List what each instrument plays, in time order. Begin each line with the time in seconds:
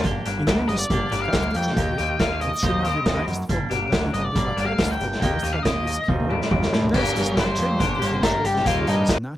0.03 picked electric bass G1, overdriven electric guitar A#3 D4 G4, kick, closed hi-hat
0.25 picked electric bass G1, clean electric guitar G3 A#3 D4 G4, overdriven electric guitar A#3 D4, closed hi-hat
0.47 picked electric bass D2, clean electric guitar G3 A#3 D4 G4, overdriven electric guitar A#3 D4, kick, snare, closed hi-hat
0.68 picked electric bass G1, overdriven electric guitar A#3 D4, lead electric guitar D#5, closed hi-hat
0.79 lead electric guitar D5
0.90 picked electric bass G1, overdriven electric guitar A#3 D4 G4, kick, closed hi-hat
1.11 picked electric bass G1, clean electric guitar G3 A#3 D4 G4, overdriven electric guitar A#3 D4, closed hi-hat
1.22 lead electric guitar F5
1.33 picked electric bass D2, clean electric guitar G3 A#3 D4 G4, overdriven electric guitar A#3 D4, kick, snare, closed hi-hat
1.54 picked electric bass F2, overdriven electric guitar A#3 D4, lead electric guitar G5, closed hi-hat
1.66 snare
1.76 picked electric bass D#2, overdriven electric guitar A#3 D#4 G4, kick, closed hi-hat
1.97 picked electric bass D#2, clean electric guitar D#3 A#3 D#4 G4, overdriven electric guitar A#3 D#4, closed hi-hat
2.19 picked electric bass D#2, clean electric guitar D#3 A#3 D#4 G4, overdriven electric guitar A#3 D#4, lead electric guitar F5, kick, snare, closed hi-hat
2.40 overdriven electric guitar A#3 D#4, lead electric guitar D#5, closed hi-hat
2.62 picked electric bass D#2, overdriven electric guitar C4 D#4 G4, kick, closed hi-hat
2.84 clean electric guitar D#3 G3 C4 G4, overdriven electric guitar C4 D#4, closed hi-hat
3.06 picked electric bass D#2, clean electric guitar D#3 G3 C4 G4, overdriven electric guitar C4 D#4, kick, snare, closed hi-hat
3.27 picked electric bass F#2, overdriven electric guitar C4 D#4, closed hi-hat
3.49 picked electric bass G1, overdriven electric guitar G3 A#3 D4, kick, closed hi-hat
3.70 picked electric bass G1, overdriven electric guitar G3 A#3, clean electric guitar G3 A#3 D4 G4, closed hi-hat
3.92 picked electric bass D2, clean electric guitar G3 A#3 D4 G4, overdriven electric guitar G3 A#3, kick, snare, closed hi-hat
4.13 picked electric bass G1, overdriven electric guitar G3 A#3, lead electric guitar D#5, closed hi-hat
4.24 lead electric guitar D5
4.35 picked electric bass G1, overdriven electric guitar G3 A#3 D4, kick, closed hi-hat
4.56 picked electric bass G1, overdriven electric guitar G3 A#3, clean electric guitar G3 A#3 D4 G4, closed hi-hat
4.66 lead electric guitar F5
4.78 picked electric bass D2, clean electric guitar G3 A#3 D4 G4, overdriven electric guitar G3 A#3, kick, snare, closed hi-hat
4.91 lead electric guitar G5
4.99 picked electric bass G1, overdriven electric guitar G3 A#3, closed hi-hat
5.12 snare
5.20 picked electric bass D#2, overdriven electric guitar A#3 D#4 G4, lead electric guitar G5, kick, closed hi-hat
5.42 picked electric bass D#2, clean electric guitar D#3 A#3 D#4 G4, overdriven electric guitar A#3 D#4, closed hi-hat
5.53 lead electric guitar F5
5.63 picked electric bass D#2, clean electric guitar D#3 A#3 D#4 G4, overdriven electric guitar A#3 D#4, lead electric guitar D#5, kick, snare, closed hi-hat
5.87 overdriven electric guitar A#3 D#4, closed hi-hat
6.08 picked electric bass D#2, overdriven electric guitar G3 C4 D#4, kick, high tom
6.20 high tom
6.29 clean electric guitar D#3 G3 C4 G4, overdriven electric guitar G3 C4, mid tom
6.42 snare
6.50 picked electric bass D#2, clean electric guitar D#3 G3 C4 G4, overdriven electric guitar G3 C4, kick, mid tom
6.62 snare
6.72 picked electric bass A2, overdriven electric guitar G3 C4, snare
6.83 floor tom
6.92 picked electric bass G1, transistor combo organ D3 G3 A#3 G4, clean electric guitar G3 A#3 D4 G4, overdriven electric guitar A#3 D4 G4, kick, crash
7.16 picked electric bass G1, closed hi-hat
7.36 picked electric bass G1, clean electric guitar G3 A#3 D4 G4, lead electric guitar C5, kick, snare, closed hi-hat
7.59 picked electric bass F2, closed hi-hat
7.79 picked electric bass G1, clean electric guitar G3 A#3 D4 G4, kick, closed hi-hat
7.99 picked electric bass G1, overdriven electric guitar A#3 D4 G4, closed hi-hat
8.21 picked electric bass G1, overdriven electric guitar A#3 D4 G4, lead electric guitar A#4, kick, snare, closed hi-hat
8.44 picked electric bass G1, lead electric guitar G4, closed hi-hat
8.56 snare
8.65 picked electric bass D#2, transistor combo organ D#3, clean electric guitar G3 A#3 D#4 G4, overdriven electric guitar A#3 D#4 G4, lead electric guitar F4, kick, closed hi-hat
8.87 picked electric bass G2, lead electric guitar D#4, closed hi-hat
9.09 picked electric bass D#2, clean electric guitar G3 A#3 D#4 G4, kick, snare, closed hi-hat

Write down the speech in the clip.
Innymi słowy, każdy człowiek otrzyma wybraństwo Boga i obywatelstwo Królestwa Niebieskiego bez znaczenia, czy ten człowiek Boga zna